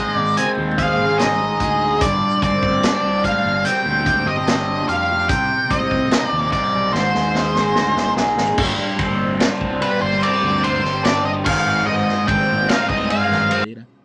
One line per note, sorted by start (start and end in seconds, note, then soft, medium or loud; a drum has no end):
0.00 0.78 G#2 medium
0.00 2.01 G#3 medium
0.00 0.37 C4 medium
0.00 1.98 C4 medium
0.00 1.19 D#4 medium
0.00 1.97 D#4 medium
0.00 1.98 G#4 medium
0.00 8.54 C5 medium
0.00 0.14 D#5 medium
0.14 0.35 G#1 medium
0.14 0.40 D5 medium
0.37 2.43 C4 medium
0.37 0.48 G#5 loud
0.37 closed hi-hat loud
0.57 0.96 D#2 medium
0.78 1.60 G#4 medium
0.78 1.18 F5 medium
0.78 kick medium
0.78 closed hi-hat medium
0.98 1.57 G#1 loud
1.19 2.02 D#4 medium
1.19 2.01 D#5 medium
1.19 snare loud
1.19 closed hi-hat loud
1.60 1.99 D2 medium
1.60 2.02 G#4 medium
1.60 kick medium
1.60 closed hi-hat medium
2.01 2.21 G1 loud
2.01 4.07 G2 medium
2.01 5.26 D3 medium
2.01 8.54 C4 medium
2.01 5.26 G4 medium
2.01 2.42 D5 medium
2.01 kick loud
2.01 closed hi-hat loud
2.42 2.81 G1 loud
2.42 3.65 C4 medium
2.42 3.25 D5 medium
2.42 kick medium
2.42 closed hi-hat medium
2.63 kick medium
2.83 4.46 D4 medium
2.83 snare loud
2.83 closed hi-hat loud
3.03 3.23 C2 loud
3.24 5.30 G3 medium
3.24 3.67 F5 medium
3.24 kick medium
3.24 closed hi-hat medium
3.44 3.64 G1 medium
3.65 5.69 C4 medium
3.65 4.29 G5 loud
3.65 closed hi-hat loud
3.86 4.25 D2 medium
4.06 4.87 G4 medium
4.06 kick medium
4.06 closed hi-hat medium
4.26 4.85 G1 loud
4.26 4.85 D#5 medium
4.47 5.30 D4 medium
4.47 snare loud
4.47 closed hi-hat medium
4.88 5.27 F1 medium
4.88 5.29 G4 medium
4.88 5.27 F5 medium
4.88 closed hi-hat medium
5.29 5.49 C2 loud
5.29 6.94 C3 medium
5.29 8.56 D#3 medium
5.29 6.93 G4 medium
5.29 5.72 G5 loud
5.29 kick loud
5.29 closed hi-hat loud
5.70 6.09 C2 medium
5.70 6.94 C4 medium
5.70 6.29 D#5 medium
5.70 kick medium
5.70 closed hi-hat medium
5.91 kick medium
6.11 6.94 D#4 medium
6.11 snare loud
6.11 closed hi-hat loud
6.29 6.51 D#2 medium
6.29 6.52 D5 medium
6.52 6.94 G3 medium
6.52 6.91 D5 medium
6.52 kick medium
6.52 closed hi-hat medium
6.73 6.93 B1 medium
6.93 7.13 G#1 loud
6.93 8.57 G#2 medium
6.93 8.57 G#4 medium
6.93 8.13 C5 medium
6.93 snare medium
7.14 7.53 D#2 medium
7.14 snare medium
7.35 8.14 G#4 medium
7.35 snare medium
7.55 7.75 G#1 medium
7.55 snare medium
7.75 7.95 D2 medium
7.75 8.58 D#4 medium
7.75 snare medium
7.97 8.15 C2 medium
7.97 snare medium
8.16 8.36 B1 medium
8.16 8.58 G#4 medium
8.16 snare loud
8.37 8.56 G#1 medium
8.37 snare loud
8.57 8.77 G1 loud
8.57 10.63 G2 medium
8.57 13.64 G2 medium
8.57 11.43 D3 medium
8.57 13.64 C4 medium
8.57 11.43 G4 medium
8.57 13.64 C5 medium
8.57 kick loud
8.57 crash loud
8.99 9.38 G1 medium
8.99 10.22 C4 medium
8.99 kick medium
8.99 ride medium
9.40 11.03 D4 medium
9.40 snare loud
9.40 ride loud
9.61 9.80 C2 loud
9.61 kick medium
9.81 11.46 G3 medium
9.81 10.01 B4 medium
9.81 ride medium
10.01 10.21 G1 medium
10.01 10.21 C5 medium
10.22 12.27 C4 medium
10.22 10.65 D5 medium
10.22 ride loud
10.42 10.81 D2 medium
10.63 11.46 G4 medium
10.63 11.02 C5 medium
10.63 ride medium
10.83 11.42 G1 medium
10.83 snare soft
11.04 11.45 D4 medium
11.04 11.24 D5 loud
11.04 snare loud
11.04 ride loud
11.25 11.31 D#5 medium
11.45 11.85 G#1 medium
11.45 11.86 G#2 medium
11.45 13.64 D#4 medium
11.45 13.64 G#4 medium
11.45 11.84 F5 medium
11.45 kick loud
11.45 crash loud
11.86 12.06 G#1 loud
11.86 13.64 G#2 medium
11.86 12.25 D#5 loud
12.09 snare soft
12.28 12.67 G#1 medium
12.28 13.50 C4 medium
12.28 12.70 G5 loud
12.28 kick medium
12.28 ride medium
12.68 13.64 D#4 medium
12.68 12.89 F5 medium
12.68 snare loud
12.68 ride loud
12.89 13.09 C2 medium
12.89 13.10 D#5 loud
12.89 kick medium
13.10 13.64 G#3 medium
13.10 13.64 F5 loud
13.10 ride medium
13.30 13.50 G#1 medium
13.30 snare soft
13.50 13.64 C4 medium
13.50 ride loud